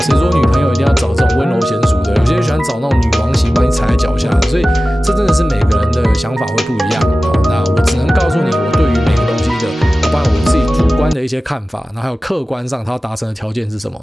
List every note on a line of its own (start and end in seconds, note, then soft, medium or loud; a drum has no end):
0.00 snare medium
0.06 3.49 D#3 medium
0.06 3.51 A#3 medium
0.10 0.42 D#2 loud
0.10 3.52 F#4 medium
0.10 0.28 D#5 medium
0.10 0.27 D#6 loud
0.10 kick loud
0.10 closed hi-hat medium
0.15 3.54 A#4 medium
0.32 0.49 C#5 medium
0.32 0.49 C#6 medium
0.32 closed hi-hat medium
0.43 0.85 F#2 loud
0.43 kick loud
0.54 0.85 D#5 medium
0.54 0.85 D#6 loud
0.54 closed hi-hat medium
0.75 closed hi-hat medium
0.87 1.17 D#2 loud
0.87 0.95 F5 medium
0.87 0.95 F6 medium
0.87 kick loud
0.97 finger snap medium
0.97 snare loud
0.97 closed hi-hat medium
1.18 1.41 D#2 loud
1.18 1.35 F#5 medium
1.18 1.35 F#6 medium
1.18 kick loud
1.30 closed hi-hat medium
1.40 1.60 F#3 loud
1.40 1.57 F5 medium
1.40 1.57 F6 medium
1.61 1.79 D#5 medium
1.61 1.78 D#6 medium
1.61 closed hi-hat medium
1.83 2.06 D#2 loud
1.83 2.00 D#5 medium
1.83 2.00 D#6 loud
1.83 kick loud
1.83 closed hi-hat medium
2.04 2.16 C#2 medium
2.04 2.22 F5 medium
2.04 2.21 F6 medium
2.04 closed hi-hat medium
2.16 2.49 A#2 loud
2.16 kick loud
2.26 2.58 D#5 medium
2.26 2.58 D#6 medium
2.26 closed hi-hat medium
2.38 cross-stick medium
2.48 2.59 C#2 loud
2.48 closed hi-hat medium
2.59 2.67 B5 medium
2.59 2.68 B6 medium
2.70 closed hi-hat medium
2.91 3.33 D#2 loud
2.91 3.08 A#5 medium
2.91 3.08 A#6 medium
2.91 kick loud
3.03 closed hi-hat medium
3.13 3.54 D#5 medium
3.13 3.53 D#6 medium
3.13 finger snap medium
3.13 snare loud
3.34 3.55 D#2 loud
3.34 kick loud
3.34 closed hi-hat medium
3.51 6.95 D#3 medium
3.51 6.96 B3 medium
3.56 3.79 G#1 loud
3.56 6.98 G#4 medium
3.56 3.73 D#5 medium
3.56 3.73 D#6 loud
3.56 kick loud
3.56 closed hi-hat medium
3.61 7.00 B4 medium
3.77 3.88 F#1 loud
3.77 3.94 C#5 medium
3.77 3.94 C#6 medium
3.77 closed hi-hat medium
3.89 4.22 G#1 loud
3.89 kick loud
3.99 4.31 D#5 medium
3.99 4.30 D#6 medium
3.99 closed hi-hat medium
4.21 4.31 D#3 loud
4.21 closed hi-hat medium
4.32 4.62 G#1 loud
4.32 4.40 F5 medium
4.32 4.40 F6 medium
4.32 kick loud
4.42 finger snap medium
4.42 snare loud
4.42 closed hi-hat medium
4.64 5.26 G#1 loud
4.64 4.81 F#5 medium
4.64 4.81 F#6 medium
4.64 kick loud
4.75 closed hi-hat medium
4.86 5.03 F5 medium
4.86 5.02 F6 medium
5.07 5.24 D#5 medium
5.07 5.24 D#6 medium
5.07 closed hi-hat medium
5.28 5.60 G#1 loud
5.28 5.46 D#5 medium
5.28 5.45 D#6 loud
5.28 kick loud
5.28 closed hi-hat medium
5.50 5.67 F5 medium
5.50 5.67 F6 medium
5.50 closed hi-hat medium
5.61 6.03 D#2 loud
5.61 kick loud
5.72 6.03 D#5 medium
5.72 6.03 D#6 medium
5.72 closed hi-hat medium
5.83 cross-stick medium
5.93 closed hi-hat medium
6.05 6.15 G#1 loud
6.05 6.13 B5 medium
6.05 6.13 B6 medium
6.05 kick loud
6.15 closed hi-hat medium
6.36 6.77 A#5 medium
6.36 6.77 A#6 medium
6.48 closed hi-hat medium
6.58 finger snap medium
6.58 snare loud
6.79 6.96 G#5 medium
6.79 6.97 G#6 medium
6.79 cross-stick loud
6.79 closed hi-hat medium
6.91 snare medium
6.96 10.40 D#3 medium
6.96 10.42 A#3 medium
7.01 7.33 D#2 loud
7.01 10.43 D#3 medium
7.01 11.13 D#4 medium
7.01 10.43 F#4 medium
7.01 10.43 A#4 medium
7.01 7.18 D#5 medium
7.01 7.18 D#6 loud
7.01 kick loud
7.01 closed hi-hat medium
7.06 10.45 A#4 medium
7.23 7.40 C#5 medium
7.23 7.39 C#6 medium
7.23 closed hi-hat medium
7.34 7.76 F#2 loud
7.34 kick loud
7.44 7.76 D#5 medium
7.44 7.75 D#6 loud
7.44 closed hi-hat medium
7.66 closed hi-hat medium
7.77 8.08 D#2 loud
7.77 7.86 F5 medium
7.77 7.85 F6 medium
7.77 kick loud
7.87 finger snap medium
7.87 snare loud
7.87 closed hi-hat medium
8.09 8.32 D#2 loud
8.09 8.26 F#5 medium
8.09 8.26 F#6 medium
8.09 kick loud
8.20 closed hi-hat medium
8.30 8.51 F#3 loud
8.30 8.48 F5 medium
8.30 8.47 F6 medium
8.52 8.69 D#5 medium
8.52 8.69 D#6 medium
8.52 closed hi-hat medium
8.73 8.97 D#2 loud
8.73 8.91 D#5 medium
8.73 8.90 D#6 loud
8.73 kick loud
8.73 closed hi-hat medium
8.95 9.06 C#2 loud
8.95 9.12 F5 medium
8.95 9.12 F6 medium
8.95 closed hi-hat medium
9.07 9.40 A#2 loud
9.07 kick loud
9.17 9.48 D#5 medium
9.17 9.48 D#6 medium
9.17 closed hi-hat medium
9.28 cross-stick medium
9.38 9.49 C#2 loud
9.38 closed hi-hat medium
9.50 9.58 B5 medium
9.50 9.58 B6 medium
9.60 closed hi-hat medium
9.81 10.23 D#2 loud
9.81 9.98 A#5 medium
9.81 9.99 A#6 medium
9.81 kick loud
9.93 closed hi-hat medium
10.03 10.44 D#5 medium
10.03 10.44 D#6 medium
10.03 finger snap medium
10.03 snare loud
10.25 10.46 D#2 loud
10.25 kick loud
10.25 closed hi-hat medium
10.42 11.13 D#3 medium
10.42 11.13 B3 medium
10.46 10.69 G#1 loud
10.46 11.13 B3 medium
10.46 11.13 G#4 medium
10.46 10.64 D#5 medium
10.46 10.63 D#6 loud
10.46 kick loud
10.46 closed hi-hat medium
10.51 11.13 B4 medium
10.68 10.79 F#1 medium
10.68 10.85 C#5 medium
10.68 10.85 C#6 medium
10.68 closed hi-hat medium
10.79 11.13 G#1 loud
10.79 kick loud
10.90 11.13 D#5 medium
10.90 11.13 D#6 medium
10.90 closed hi-hat medium